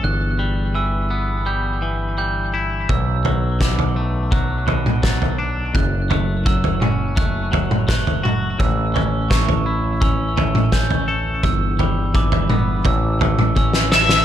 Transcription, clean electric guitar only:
\new Staff \with { instrumentName = "Clean electric guitar" } { \clef bass \time 4/4 \key b \minor \tempo 4 = 84 e,8 g8 e8 b8 g8 e8 g8 e'8 | b,,8 fis8 b,8 a8 fis8 b,8 fis8 d'8 | fis,8 a8 fis8 cis'8 a8 fis8 a8 fis'8 | a,8 cis'8 a8 e'8 cis'8 a8 cis'8 a'8 |
e,8 g8 e8 b8 a,8 a8 cis'8 a'8 | }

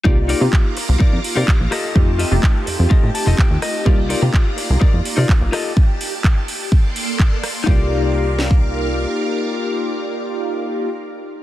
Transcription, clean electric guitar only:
\new Staff \with { instrumentName = "Clean electric guitar" } { \time 4/4 \key c \dorian \tempo 4 = 126 << { r1 | r2 r8 a''8 g''8 ees''8 | r1 | r1 |
r1 | r1 | } \\ { <ees' f' bes' d''>16 r16 <ees' f' bes' d''>16 r4 r16 <ees' f' bes' d''>8 r16 <ees' f' bes' d''>16 r8 <f' g' a' ees''>8~ | <f' g' a' ees''>16 r16 <f' g' a' ees''>16 r4 r16 <f' g' a' ees''>8 r16 <f' g' a' ees''>16 r4 | <ees' f' bes' d''>16 r16 <ees' f' bes' d''>16 r4 r16 <ees' f' bes' d''>8 r16 <ees' f' bes' d''>16 r8 <f' g' a' ees''>8 | r1 |
<ees' f' bes' d''>1~ | <ees' f' bes' d''>1 | } >> }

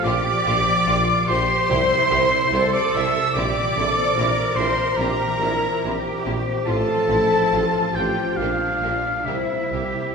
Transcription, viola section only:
\new Staff \with { instrumentName = "Viola section" } { \time 4/4 \key c \mixolydian \tempo 4 = 72 d''4. c''4.~ c''16 d''16 e''8 | d''4. c''8 bes'4. r8 | a'4. g'8 f'4 e'4 | }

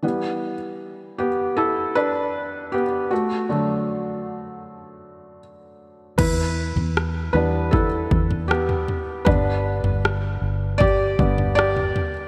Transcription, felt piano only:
<<
  \new Staff \with { instrumentName = "Felt piano" } { \time 4/4 \key e \minor \tempo 4 = 78 r4. <b g'>8 <e' a'>8 <d' b'>4 <b g'>8 | <a fis'>2. r4 | <e' b'>4 r8 <d' b'>8 <e' a'>4 <b g'>4 | <d' b'>2 <g' d''>4 <g' d''>8. r16 | }
  \new Staff \with { instrumentName = "Felt piano" } { \clef bass \time 4/4 \key e \minor <e g b>8 r2. r8 | r8 <d fis a>2.~ <d fis a>8 | r4. <e g b>8 r2 | <d g b>2~ <d g b>8 <d g b>8 r4 | }
>>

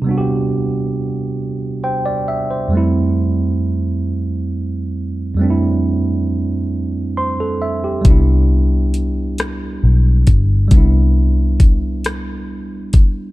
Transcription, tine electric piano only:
<<
  \new Staff \with { instrumentName = "Tine electric piano" } { \time 6/8 \key c \major \tempo 4. = 45 r2 <c'' g''>16 d''16 e''16 c''16~ | c''16 r2 r8. | r2 <c'' c'''>16 a'16 e''16 g'16~ | g'16 r2 r8. |
r2. | }
  \new Staff \with { instrumentName = "Tine electric piano" } { \time 6/8 \key c \major <c g b d' fis' g'>2. | <f, g a c' e'>2. | <f, g a c' d' e'>2. | <g b d' e'>2. |
<g b d' e'>2. | }
>>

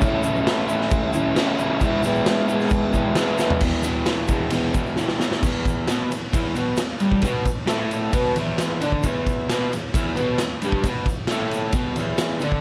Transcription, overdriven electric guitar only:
\new Staff \with { instrumentName = "Overdriven electric guitar" } { \clef bass \time 4/4 \key e \major \tempo 4 = 133 <cis a cis' e'>8 <a cis' e'>4 <a cis' e'>4 <a cis' e'>8 <cis a cis' e'>8 <a cis' e'>8 | <e gis b e'>8 <gis b e'>4 <gis b e'>4 <gis b e'>8 <e gis b e'>8 <gis b e'>8 | <e, b, e>8 <e, b, e>8 <e, b, e>8 <e, b, e>8 <e, b, e>8 <e, b, e>8 <e, b, e>8 <e, b, e>8 | <e, e>4 <b, b>8 e,8 <e, e>8 <b, b>8 e,8 <g, g>8 |
<b, b>8 r8 <a, a>4 <b, b>8 <e, e>4 <d d'>8 | <e, e>4 <b, b>8 e,8 <e, e>8 <b, b>8 e,8 <g, g>8 | <b, b>8 r8 <a, a>4 <b, b>8 <e, e>4 <d d'>8 | }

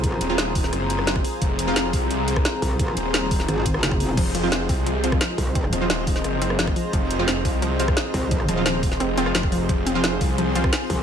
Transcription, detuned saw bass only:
\new Staff \with { instrumentName = "Detuned saw bass" } { \clef bass \time 4/4 \key f \minor \tempo 4 = 174 r8 ees,,4. ges,,4. r8 | f,,4. c,4. r4 | r8 ees,,4. r2 | f,,4. c,4. r4 |
r8 ees,,4. ges,,4. r8 | f,,4. c,4. r4 | r8 ees,,4. f,,2 | f,,4. c,4. r4 | }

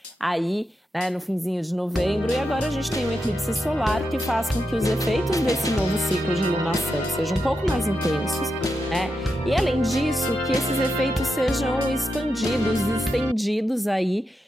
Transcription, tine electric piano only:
<<
  \new Staff \with { instrumentName = "Tine electric piano" } { \time 6/8 \key ees \major \tempo 4. = 63 << { r2. | r2. | r2 bes''16 g''16 e''8 | r2. |
r2. | r2. | r2. | } \\ { r2. | <ees' g' bes' ees''>4 r8 <f' g' bes' b' ees''>4 r8 | <ees' g' c'' ees''>4 r8 <e' g' bes' c''>4 r8 | <ees' g' bes' ees''>4 r8 <f' g' b' ees''>4 r8 |
<ees' g' c'' ees''>4 r8 <e' g' bes' c''>4 r8 | <c' f' a' c''>4 r8 <c' f' aes' a' ees''>4 r8 | <bes des' d' f' bes'>4 r8 <bes des' d' f' g'>4 r8 | } >> }
  \new Staff \with { instrumentName = "Tine electric piano" } { \clef bass \time 6/8 \key ees \major r2. | ees4. g,4. | ees4. c4. | ees4. g,4. |
ees4. c4. | r2. | bes,4. r4. | }
>>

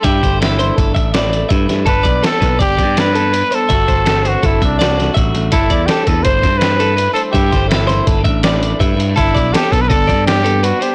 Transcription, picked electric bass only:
\new Staff \with { instrumentName = "Picked electric bass" } { \clef bass \time 5/4 \key g \major \tempo 4 = 164 g,8 g,,4. g,,8 a,,4. g,8 g,8 | g,,8 b,,8 r8 b,,8 g,,8 g,2 r8 | g,,8 g,,4. g,,8 c,4. a,,8 a,,8 | g,,8 e,8 r8 e,8 g,,8 g,2 r8 |
g,8 g,,4. g,,8 a,,4. g,8 g,8 | g,,8 b,,8 r8 b,,8 g,,8 g,2 r8 | }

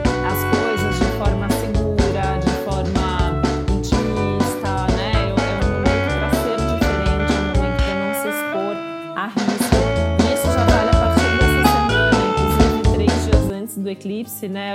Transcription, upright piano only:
<<
  \new Staff \with { instrumentName = "Upright piano" } { \time 4/4 \key a \major \tempo 4 = 124 <d' fis' b'>8 <d' fis' gis'>8 <d' fis' cis''>8 <d' fis' b'>8 <cis' e' a'>8 <cis' e' a'>8 <cis' e' a'>8 <cis' e' gis'>8 | <cis' fis' a'>8 <cis' fis' a'>8 <cis' fis' a'>8 <cis' fis' a'>8 <d' fis' a'>8 <d' fis' a'>8 <d' fis' a'>8 <d' fis' a'>8 | <d' fis' b'>8 <d' fis' b'>8 <d' fis' b'>8 <d' fis' b'>8 <cis' e' a'>8 <cis' e' a'>8 <cis' e' a'>8 <cis' e' a'>8 | <cis' fis' a'>8 <cis' fis' b'>8 <cis' fis' a'>8 <cis' fis' a'>8 <d' fis' a'>8 <d' fis' a'>8 <d' fis' gis'>8 <d' fis' gis'>8 |
r1 | <a cis' e' a'>8 <a cis' e' a'>8 <a cis' e' a'>8 <a cis' e' b'>8 <a cis' e' b'>8 <a cis' e' a'>8 <a cis' e' a'>8 <a d' fis' a'>8~ | <a d' fis' a'>8 <a d' fis' gis'>8 <a d' fis' b'>8 <a d' fis' a'>8 <a d' fis' a'>8 <a d' fis' a'>8 <a d' fis' a'>8 <bis dis' gis' bis'>8 | }
  \new Staff \with { instrumentName = "Upright piano" } { \clef bass \time 4/4 \key a \major b,4. r8 a4. r8 | r1 | b,4. r8 a4. r8 | r2 d4. r8 |
r1 | a,4. r2 d8~ | d4 r2 r8 gis,8 | }
>>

